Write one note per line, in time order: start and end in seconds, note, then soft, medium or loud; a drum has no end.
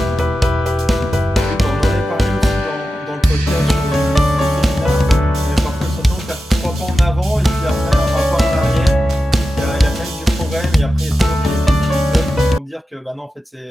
0.00 0.39 E1 medium
0.00 0.15 B2 medium
0.00 0.19 E4 medium
0.00 0.19 G4 medium
0.00 0.19 B4 loud
0.19 0.40 E4 medium
0.19 0.41 G4 medium
0.19 0.41 B4 medium
0.19 closed hi-hat medium
0.19 floor tom medium
0.42 1.09 E1 medium
0.42 0.64 E4 loud
0.42 0.64 G4 medium
0.42 0.64 B4 loud
0.42 kick loud
0.42 closed hi-hat medium
0.66 0.88 E4 medium
0.66 0.88 G4 medium
0.66 0.88 B4 medium
0.66 closed hi-hat medium
0.79 closed hi-hat medium
0.89 1.11 E4 medium
0.89 1.11 G4 medium
0.89 1.12 B4 medium
0.89 kick medium
0.89 snare loud
0.89 closed hi-hat medium
1.02 floor tom medium
1.12 1.34 F#1 medium
1.12 1.35 E4 medium
1.12 1.35 G4 medium
1.12 1.35 B4 medium
1.12 closed hi-hat medium
1.36 1.53 G1 medium
1.36 1.53 G2 medium
1.36 1.53 D3 medium
1.36 1.52 D4 medium
1.36 1.53 G4 medium
1.36 1.53 B4 medium
1.36 kick loud
1.36 snare medium
1.36 crash medium
1.60 1.76 G1 medium
1.60 1.76 D4 medium
1.60 1.76 G4 medium
1.60 1.76 D5 medium
1.60 kick loud
1.60 snare loud
1.83 1.99 G1 medium
1.83 1.99 D4 medium
1.83 2.00 G4 medium
1.83 2.00 B4 medium
1.83 kick loud
1.83 snare loud
2.19 2.35 G1 medium
2.19 2.35 D4 medium
2.19 2.35 G4 medium
2.19 2.35 B4 medium
2.19 kick loud
2.19 snare loud
2.42 2.59 G1 medium
2.42 2.58 D4 medium
2.42 2.58 G4 medium
2.42 kick loud
2.42 snare loud
2.42 crash medium
3.24 3.58 D2 loud
3.24 kick loud
3.24 crash medium
3.46 3.79 F#3 medium
3.46 3.69 A3 medium
3.46 3.80 D4 medium
3.46 hi-hat pedal medium
3.46 open hi-hat medium
3.60 4.15 D2 medium
3.69 3.93 A3 medium
3.69 3.94 A4 medium
3.69 kick loud
3.69 snare loud
3.69 clap medium
3.69 hi-hat pedal medium
3.69 open hi-hat medium
3.92 4.16 C#4 medium
3.92 4.17 C#5 loud
3.92 floor tom medium
3.92 hi-hat pedal medium
3.92 open hi-hat medium
4.15 4.84 D2 loud
4.15 4.39 D4 medium
4.15 4.41 D5 loud
4.15 kick loud
4.15 hi-hat pedal medium
4.15 open hi-hat medium
4.38 4.62 F#3 soft
4.38 4.62 A3 soft
4.38 4.85 C#4 medium
4.38 4.62 D4 medium
4.38 4.88 C#5 loud
4.38 hi-hat pedal medium
4.38 open hi-hat medium
4.64 kick loud
4.64 snare loud
4.64 clap medium
4.64 hi-hat pedal medium
4.64 open hi-hat medium
4.77 floor tom medium
4.85 5.10 C#2 medium
4.85 4.94 B3 medium
4.85 4.91 B4 medium
4.85 hi-hat pedal medium
4.85 open hi-hat medium
5.00 floor tom medium
5.09 6.95 D2 medium
5.09 5.43 F#3 medium
5.09 5.55 A3 medium
5.09 5.44 D4 medium
5.09 5.54 A4 medium
5.09 kick loud
5.09 hi-hat pedal medium
5.09 open hi-hat medium
5.34 hi-hat pedal medium
5.34 open hi-hat medium
5.58 kick loud
5.58 snare loud
5.58 clap medium
5.58 hi-hat pedal medium
5.58 open hi-hat medium
5.81 floor tom medium
5.81 hi-hat pedal medium
5.81 open hi-hat medium
6.04 kick loud
6.04 hi-hat pedal medium
6.04 open hi-hat medium
6.18 snare soft
6.28 hi-hat pedal medium
6.28 open hi-hat medium
6.51 kick loud
6.51 snare loud
6.51 clap medium
6.51 hi-hat pedal medium
6.51 open hi-hat medium
6.65 floor tom medium
6.75 hi-hat pedal medium
6.75 open hi-hat medium
6.88 floor tom medium
6.99 7.33 C#2 loud
6.99 kick loud
6.99 hi-hat pedal medium
6.99 open hi-hat medium
7.22 hi-hat pedal medium
7.22 open hi-hat medium
7.36 7.90 C#2 loud
7.45 7.68 A3 medium
7.45 7.94 A4 medium
7.45 kick loud
7.45 snare loud
7.45 clap medium
7.45 hi-hat pedal medium
7.45 open hi-hat medium
7.69 8.01 E3 medium
7.69 8.02 A3 medium
7.69 8.02 C#4 medium
7.69 floor tom medium
7.69 hi-hat pedal medium
7.69 open hi-hat medium
7.92 8.60 C#2 loud
7.92 8.15 D4 medium
7.92 8.16 D5 loud
7.92 kick loud
7.92 hi-hat pedal medium
7.92 open hi-hat loud
8.06 snare soft
8.15 8.39 C#4 medium
8.15 8.40 C#5 medium
8.15 hi-hat pedal medium
8.15 open hi-hat medium
8.38 8.62 E4 medium
8.38 8.63 E5 loud
8.38 kick loud
8.38 snare loud
8.38 clap medium
8.38 hi-hat pedal medium
8.38 open hi-hat medium
8.53 floor tom medium
8.62 8.85 B1 medium
8.62 8.84 E3 soft
8.62 8.84 A3 soft
8.62 8.69 C#4 medium
8.62 8.67 C#5 loud
8.62 hi-hat pedal medium
8.62 open hi-hat medium
8.77 floor tom medium
8.86 10.70 C#2 loud
8.86 9.54 C#4 medium
8.86 9.52 C#5 medium
8.86 kick loud
8.86 hi-hat pedal medium
8.86 open hi-hat medium
9.10 clap medium
9.10 hi-hat pedal medium
9.10 open hi-hat medium
9.33 kick loud
9.33 snare loud
9.33 clap medium
9.33 hi-hat pedal medium
9.33 open hi-hat medium
9.57 10.24 E3 medium
9.57 10.24 A3 medium
9.57 10.24 C#4 medium
9.57 floor tom medium
9.57 hi-hat pedal medium
9.57 open hi-hat medium
9.81 kick loud
9.81 hi-hat pedal medium
9.81 open hi-hat medium
9.94 snare soft
10.04 hi-hat pedal medium
10.04 open hi-hat medium
10.27 kick loud
10.27 snare loud
10.27 clap medium
10.27 hi-hat pedal medium
10.27 open hi-hat medium
10.41 floor tom medium
10.51 hi-hat pedal medium
10.51 open hi-hat medium
10.64 floor tom medium
10.74 11.08 D2 medium
10.74 kick loud
10.74 hi-hat pedal medium
10.74 open hi-hat medium
10.98 hi-hat pedal medium
10.98 open hi-hat medium
11.11 11.65 D2 medium
11.20 11.43 A3 medium
11.20 11.69 A4 medium
11.20 kick loud
11.20 snare loud
11.20 clap medium
11.20 hi-hat pedal medium
11.20 open hi-hat medium
11.44 12.11 F#3 medium
11.44 12.12 A3 medium
11.44 11.67 D4 medium
11.44 floor tom medium
11.44 hi-hat pedal medium
11.44 open hi-hat medium
11.67 12.35 D2 loud
11.67 11.90 D4 medium
11.67 11.92 D5 loud
11.67 kick loud
11.67 hi-hat pedal medium
11.67 open hi-hat loud
11.82 snare soft
11.90 12.36 C#4 medium
11.90 12.39 C#5 loud
11.90 hi-hat pedal medium
11.90 open hi-hat medium
12.14 kick loud
12.14 snare loud
12.14 clap medium
12.14 hi-hat pedal medium
12.14 open hi-hat medium
12.28 floor tom medium
12.37 12.58 C#2 medium
12.37 12.58 B3 medium
12.37 12.58 B4 medium
12.37 hi-hat pedal medium
12.37 open hi-hat medium
12.52 floor tom medium